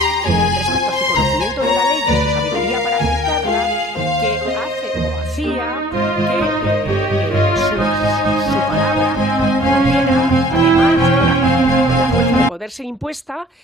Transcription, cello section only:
0.26 F2
1.18 C#2
2.08 D2
3.01 D2
3.96 D#2
4.96 D#2
5.94 G#2
6.17 G#2
6.40 G#2
6.64 G#2
6.87 G2
7.10 G2
7.32 G2
7.56 G2
7.78 G#2
8.02 G#2
8.25 G#2
8.48 G#2
8.71 G#2
8.94 G#2
9.17 G#2
9.40 G#2
9.63 F2
9.86 F2
10.08 F2
10.30 F2
10.52 E2
10.75 E2
10.99 E2
11.21 E2
11.44 F2
11.66 F2
11.88 F2
12.11 F2
12.34 F2

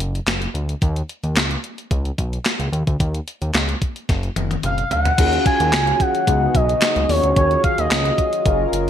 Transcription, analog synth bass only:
0.00 F#1
0.27 F#1
0.54 D2
0.82 D#2
1.23 D#2
1.36 C#2
1.91 C#2
2.18 B1
2.60 C#2
2.72 D#2
2.87 D2
3.00 D#2
3.42 D#2
3.54 C#2
4.09 F#1
4.36 F#1
4.64 F#1
4.91 D2
5.18 D#2
5.60 D#2
5.73 C#2
6.27 C#2
6.55 B1
6.96 C#2
7.09 D#2
7.24 D2
7.36 D#2
7.78 D#2
7.91 C#2
8.46 F#1
8.73 F#1

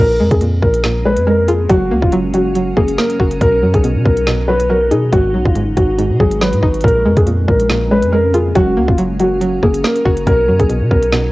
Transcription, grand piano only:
0.00 A#4
0.31 G#4
0.62 A#4
1.06 B4
1.27 A#4
1.48 G#4
1.70 F#4
2.02 F4
2.34 F#4
2.77 G#4
2.98 A#4
3.41 A#4
3.74 G#4
4.05 A#4
4.48 B4
4.69 A#4
4.91 G#4
5.13 F#4
5.45 F4
5.77 F#4
6.20 G#4
6.41 B4
6.84 A#4
7.17 G#4
7.48 A#4
7.91 B4
8.12 A#4
8.34 G#4
8.56 F#4
8.88 F4
9.20 F#4
9.63 G#4
9.84 A#4
10.27 A#4
10.60 G#4
10.91 A#4

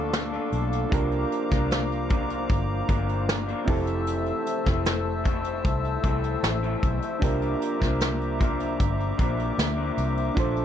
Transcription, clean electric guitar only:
Already playing: A#2 F3 A3 D4
0.32 A#2 F3 A3 D4
0.91 C3 F3 A#3 D4
1.50 F3 A#3 D4
2.09 C3 F3 A#3 D4
2.88 C3 F3 A#3 D4
3.48 C3 F3 A#3 D4
3.67 F2 C3 E3 A3 C4
4.65 E3 A3 C4
5.24 C3 E3 A3 C4
6.03 F2 C3 E3 A3 C4
6.63 F2 C3 E3 A3 C4
7.21 C3 F3 A#3 D4
7.80 F3 A#3 D4
8.39 C3 F3 A#3 D4
9.18 C3 F3 A#3 D4
9.76 C3 F3 A#3 D4
10.35 A#2 F3 A3 D4

